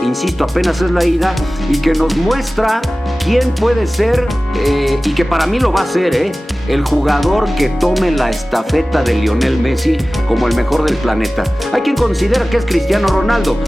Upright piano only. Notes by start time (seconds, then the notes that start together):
Already playing: A#3 C#4 G#4
1.34 F#3 C#4
1.40 D#4
2.81 B3 C#4
2.87 F4
4.28 G#3 C#4
4.33 F#4
5.74 A#3 C#4
5.79 G#4
7.20 F#3 C#4
7.26 D#4
8.66 B3 C#4
8.72 F4
10.13 G#3 C#4
10.19 F#4
11.59 A#3 C#4
11.65 G#4
13.06 F#3 C#4
13.12 D#4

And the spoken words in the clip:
insisto, apenas es la ida y que nos muestra quién puede ser eh, y que para mí lo va a ser, ¿eh? El jugador que tome la estafeta de Lionel Messi como el mejor del planeta. Hay quien considera que es Cristiano Ronaldo.